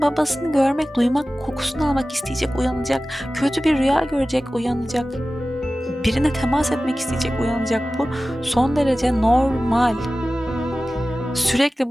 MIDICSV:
0, 0, Header, 1, 6, 480
1, 0, Start_track
1, 0, Key_signature, 1, "minor"
1, 0, Tempo, 484653
1, 1731, Time_signature, 7, 2, 24, 8
1, 11467, End_track
2, 0, Start_track
2, 0, Title_t, "Crotales"
2, 0, Program_c, 0, 9
2, 5575, Note_on_c, 0, 100, 58
2, 6848, Note_off_c, 0, 100, 0
2, 11467, End_track
3, 0, Start_track
3, 0, Title_t, "Clarinet"
3, 0, Program_c, 1, 71
3, 68, Note_on_c, 1, 78, 68
3, 302, Note_on_c, 1, 76, 74
3, 317, Note_off_c, 1, 78, 0
3, 541, Note_on_c, 1, 74, 76
3, 556, Note_off_c, 1, 76, 0
3, 1020, Note_on_c, 1, 72, 73
3, 1035, Note_off_c, 1, 74, 0
3, 1489, Note_off_c, 1, 72, 0
3, 1495, Note_on_c, 1, 74, 70
3, 1735, Note_on_c, 1, 76, 68
3, 1749, Note_off_c, 1, 74, 0
3, 1978, Note_on_c, 1, 74, 72
3, 1993, Note_off_c, 1, 76, 0
3, 2216, Note_on_c, 1, 76, 74
3, 2231, Note_off_c, 1, 74, 0
3, 4461, Note_off_c, 1, 76, 0
3, 4630, Note_on_c, 1, 69, 58
3, 4841, Note_off_c, 1, 69, 0
3, 4862, Note_on_c, 1, 71, 72
3, 5100, Note_on_c, 1, 69, 77
3, 5115, Note_off_c, 1, 71, 0
3, 5333, Note_off_c, 1, 69, 0
3, 5345, Note_on_c, 1, 71, 83
3, 6015, Note_off_c, 1, 71, 0
3, 6057, Note_on_c, 1, 72, 87
3, 6274, Note_off_c, 1, 72, 0
3, 6285, Note_on_c, 1, 76, 84
3, 6508, Note_off_c, 1, 76, 0
3, 6527, Note_on_c, 1, 74, 81
3, 6749, Note_off_c, 1, 74, 0
3, 6773, Note_on_c, 1, 76, 89
3, 7977, Note_on_c, 1, 69, 74
3, 7992, Note_off_c, 1, 76, 0
3, 8203, Note_on_c, 1, 71, 72
3, 8218, Note_off_c, 1, 69, 0
3, 8430, Note_on_c, 1, 69, 71
3, 8445, Note_off_c, 1, 71, 0
3, 8670, Note_off_c, 1, 69, 0
3, 8676, Note_on_c, 1, 71, 76
3, 9104, Note_off_c, 1, 71, 0
3, 9429, Note_on_c, 1, 69, 79
3, 9662, Note_on_c, 1, 67, 72
3, 9677, Note_off_c, 1, 69, 0
3, 9907, Note_on_c, 1, 69, 68
3, 9922, Note_off_c, 1, 67, 0
3, 10145, Note_on_c, 1, 71, 79
3, 10160, Note_off_c, 1, 69, 0
3, 11327, Note_off_c, 1, 71, 0
3, 11333, Note_on_c, 1, 71, 81
3, 11467, Note_off_c, 1, 71, 0
3, 11467, End_track
4, 0, Start_track
4, 0, Title_t, "Grand piano"
4, 0, Program_c, 2, 0
4, 53, Note_on_c, 2, 69, 65
4, 188, Note_off_c, 2, 69, 0
4, 292, Note_on_c, 2, 60, 67
4, 427, Note_off_c, 2, 60, 0
4, 526, Note_on_c, 2, 72, 57
4, 796, Note_off_c, 2, 72, 0
4, 1006, Note_on_c, 2, 60, 54
4, 1142, Note_off_c, 2, 60, 0
4, 1251, Note_on_c, 2, 69, 69
4, 1386, Note_off_c, 2, 69, 0
4, 1485, Note_on_c, 2, 60, 60
4, 1621, Note_off_c, 2, 60, 0
4, 1725, Note_on_c, 2, 59, 62
4, 1995, Note_off_c, 2, 59, 0
4, 2204, Note_on_c, 2, 67, 60
4, 2340, Note_off_c, 2, 67, 0
4, 2446, Note_on_c, 2, 59, 59
4, 2581, Note_off_c, 2, 59, 0
4, 2691, Note_on_c, 2, 67, 66
4, 2959, Note_off_c, 2, 67, 0
4, 3165, Note_on_c, 2, 59, 63
4, 3300, Note_off_c, 2, 59, 0
4, 3406, Note_on_c, 2, 67, 60
4, 3540, Note_off_c, 2, 67, 0
4, 3647, Note_on_c, 2, 59, 65
4, 3781, Note_off_c, 2, 59, 0
4, 3888, Note_on_c, 2, 71, 55
4, 4156, Note_off_c, 2, 71, 0
4, 4362, Note_on_c, 2, 59, 53
4, 4497, Note_off_c, 2, 59, 0
4, 4600, Note_on_c, 2, 67, 62
4, 4736, Note_off_c, 2, 67, 0
4, 4840, Note_on_c, 2, 59, 58
4, 4976, Note_off_c, 2, 59, 0
4, 5082, Note_on_c, 2, 60, 69
4, 5352, Note_off_c, 2, 60, 0
4, 5566, Note_on_c, 2, 69, 64
4, 5700, Note_off_c, 2, 69, 0
4, 5807, Note_on_c, 2, 60, 61
4, 5941, Note_off_c, 2, 60, 0
4, 6050, Note_on_c, 2, 69, 66
4, 6317, Note_off_c, 2, 69, 0
4, 6526, Note_on_c, 2, 59, 66
4, 6660, Note_off_c, 2, 59, 0
4, 6771, Note_on_c, 2, 64, 61
4, 6904, Note_off_c, 2, 64, 0
4, 7013, Note_on_c, 2, 59, 74
4, 7145, Note_off_c, 2, 59, 0
4, 7247, Note_on_c, 2, 69, 62
4, 7515, Note_off_c, 2, 69, 0
4, 7730, Note_on_c, 2, 59, 54
4, 7863, Note_off_c, 2, 59, 0
4, 7969, Note_on_c, 2, 69, 64
4, 8103, Note_off_c, 2, 69, 0
4, 8206, Note_on_c, 2, 64, 67
4, 8341, Note_off_c, 2, 64, 0
4, 8442, Note_on_c, 2, 59, 66
4, 8713, Note_off_c, 2, 59, 0
4, 8928, Note_on_c, 2, 67, 63
4, 9062, Note_off_c, 2, 67, 0
4, 9169, Note_on_c, 2, 59, 65
4, 9303, Note_off_c, 2, 59, 0
4, 9406, Note_on_c, 2, 67, 67
4, 9676, Note_off_c, 2, 67, 0
4, 9882, Note_on_c, 2, 59, 73
4, 10019, Note_off_c, 2, 59, 0
4, 10125, Note_on_c, 2, 64, 71
4, 10261, Note_off_c, 2, 64, 0
4, 10369, Note_on_c, 2, 59, 77
4, 10504, Note_off_c, 2, 59, 0
4, 10615, Note_on_c, 2, 67, 70
4, 10884, Note_off_c, 2, 67, 0
4, 11091, Note_on_c, 2, 59, 65
4, 11226, Note_off_c, 2, 59, 0
4, 11333, Note_on_c, 2, 67, 74
4, 11467, Note_off_c, 2, 67, 0
4, 11467, End_track
5, 0, Start_track
5, 0, Title_t, "Viola"
5, 0, Program_c, 3, 41
5, 5087, Note_on_c, 3, 60, 85
5, 8456, Note_on_c, 3, 64, 98
5, 8471, Note_off_c, 3, 60, 0
5, 11467, Note_off_c, 3, 64, 0
5, 11467, End_track
6, 0, Start_track
6, 0, Title_t, "Upright bass"
6, 0, Program_c, 4, 32
6, 0, Note_on_c, 4, 33, 71
6, 227, Note_off_c, 4, 33, 0
6, 294, Note_on_c, 4, 33, 69
6, 706, Note_off_c, 4, 33, 0
6, 774, Note_on_c, 4, 33, 68
6, 1185, Note_off_c, 4, 33, 0
6, 1252, Note_on_c, 4, 30, 74
6, 1663, Note_off_c, 4, 30, 0
6, 1732, Note_on_c, 4, 28, 81
6, 1937, Note_off_c, 4, 28, 0
6, 2213, Note_on_c, 4, 35, 79
6, 2623, Note_off_c, 4, 35, 0
6, 2693, Note_on_c, 4, 28, 70
6, 3102, Note_off_c, 4, 28, 0
6, 3172, Note_on_c, 4, 35, 73
6, 3582, Note_off_c, 4, 35, 0
6, 3652, Note_on_c, 4, 28, 62
6, 4061, Note_off_c, 4, 28, 0
6, 4134, Note_on_c, 4, 35, 64
6, 4542, Note_off_c, 4, 35, 0
6, 4613, Note_on_c, 4, 28, 74
6, 5021, Note_off_c, 4, 28, 0
6, 5090, Note_on_c, 4, 28, 89
6, 5500, Note_off_c, 4, 28, 0
6, 5571, Note_on_c, 4, 40, 81
6, 5980, Note_off_c, 4, 40, 0
6, 6050, Note_on_c, 4, 28, 90
6, 6460, Note_off_c, 4, 28, 0
6, 6528, Note_on_c, 4, 40, 78
6, 6939, Note_off_c, 4, 40, 0
6, 7010, Note_on_c, 4, 28, 82
6, 7420, Note_off_c, 4, 28, 0
6, 7491, Note_on_c, 4, 40, 70
6, 7901, Note_off_c, 4, 40, 0
6, 7967, Note_on_c, 4, 28, 80
6, 8379, Note_off_c, 4, 28, 0
6, 8446, Note_on_c, 4, 28, 89
6, 8859, Note_off_c, 4, 28, 0
6, 8923, Note_on_c, 4, 35, 76
6, 9338, Note_off_c, 4, 35, 0
6, 9403, Note_on_c, 4, 28, 84
6, 9818, Note_off_c, 4, 28, 0
6, 9886, Note_on_c, 4, 35, 78
6, 10300, Note_off_c, 4, 35, 0
6, 10367, Note_on_c, 4, 28, 76
6, 10781, Note_off_c, 4, 28, 0
6, 10845, Note_on_c, 4, 35, 81
6, 11261, Note_off_c, 4, 35, 0
6, 11327, Note_on_c, 4, 28, 81
6, 11467, Note_off_c, 4, 28, 0
6, 11467, End_track
0, 0, End_of_file